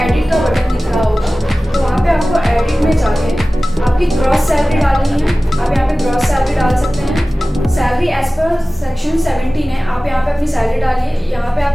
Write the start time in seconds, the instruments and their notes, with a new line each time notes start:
Already playing: ambient pad E4 B4 F#5
0.09 wobble bass B1, synth stab F#3 B3 D4 F#4, ambient pad B3, kick, closed hi-hat
0.24 ambient pad C#5
0.32 wobble bass D2, synth stab F#3 B3 D4 F#4, open hi-hat
0.46 ambient pad F#4, closed hi-hat
0.56 kick, clap, closed hi-hat
0.70 wobble bass A1, closed hi-hat, high woodblock
0.80 open hi-hat
0.93 wobble bass B1, synth stab F#3 B3 D4 F#4, closed hi-hat
1.03 kick, closed hi-hat
1.17 high woodblock
1.27 open hi-hat
1.41 wobble bass C#2, closed hi-hat
1.50 kick, clap, closed hi-hat
1.64 closed hi-hat
1.74 wobble bass B1, open hi-hat, high woodblock
1.88 closed hi-hat
1.98 synth stab F#3 B3 D4 F#4, kick, closed hi-hat
2.21 synth stab F#3 B3 D4 F#4, open hi-hat
2.35 closed hi-hat
2.45 wobble bass C#2, kick, clap, closed hi-hat
2.59 closed hi-hat, high woodblock
2.69 open hi-hat
2.82 synth stab F#3 B3 D4 A4, closed hi-hat
2.92 wobble bass B1, kick, closed hi-hat
3.06 wobble bass D2, high woodblock
3.16 open hi-hat
3.29 closed hi-hat
3.39 kick, clap, closed hi-hat
3.53 synth stab F#3 B3 D4 F#4, closed hi-hat
3.63 open hi-hat, high woodblock
3.77 wobble bass B1, closed hi-hat
3.87 wobble bass G1, synth stab G3 B3 D4 G4, ambient pad G4, kick, closed hi-hat
4.10 wobble bass B1, synth stab G3 B3 D4 G4, open hi-hat
4.24 closed hi-hat
4.29 ambient pad D5
4.34 kick, clap, closed hi-hat
4.48 wobble bass D2, closed hi-hat, high woodblock
4.58 open hi-hat
4.71 wobble bass G2, synth stab G3 B3 D4 G4, closed hi-hat
4.81 kick, closed hi-hat
4.95 high woodblock
4.99 ambient pad A5
5.05 open hi-hat
5.19 wobble bass A1, closed hi-hat
5.28 kick, clap, closed hi-hat
5.42 closed hi-hat
5.52 wobble bass G1, open hi-hat, high woodblock
5.66 closed hi-hat
5.76 synth stab G3 B3 D4 G4, kick, closed hi-hat
5.89 closed hi-hat
5.99 synth stab G3 B3 D4 G4, open hi-hat
6.13 closed hi-hat
6.22 wobble bass A1, kick, clap, closed hi-hat
6.37 closed hi-hat, high woodblock
6.46 open hi-hat
6.60 synth stab G3 B3 D4 A4, closed hi-hat
6.70 wobble bass G1, kick, closed hi-hat
6.84 high woodblock
6.94 open hi-hat
7.07 synth stab G3 B3 D4 G4, closed hi-hat
7.17 wobble bass G1, kick, clap, closed hi-hat
7.31 wobble bass G1, closed hi-hat
7.41 open hi-hat, high woodblock
7.55 synth stab G3 B3 D4 G4, closed hi-hat
7.65 wobble bass F#1, synth stab F#3 A3 C#4 F#4, ambient pad F#4, kick
7.73 ambient pad C#5
7.80 ambient pad F#5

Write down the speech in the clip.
एडिट का बटन दिख रहा होगा. तो वहाँ पे आपको एडिट में जाके आपकी ग्रॉस सैलरी डालनी है. आप यहाँ पे ग्रॉस सैलरी डाल सकते हैं. सैलरी एज पर सेक्शन 17 है, आप यहाँ पे अपनी सैलरी डालिए। यहाँ पे आप